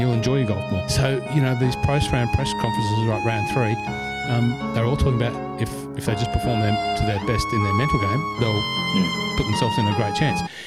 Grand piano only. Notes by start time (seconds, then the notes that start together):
Already playing: C2 C3
0.13 G#3
0.50 C3
0.88 G#4
1.26 C3
1.63 C#2
2.01 G#2
2.38 G#3
2.76 G#2
3.12 F4
3.50 G#2
3.87 C#2
4.24 C#3
4.61 A3
4.98 C#3
5.35 F#4
5.70 C#3
6.07 C#2
6.43 G#2
6.81 G#3
7.22 G#2
7.61 G#4
8.00 G#2
8.38 F1
8.76 F2
9.14 G#3
9.53 F2
9.91 G#4
10.29 F2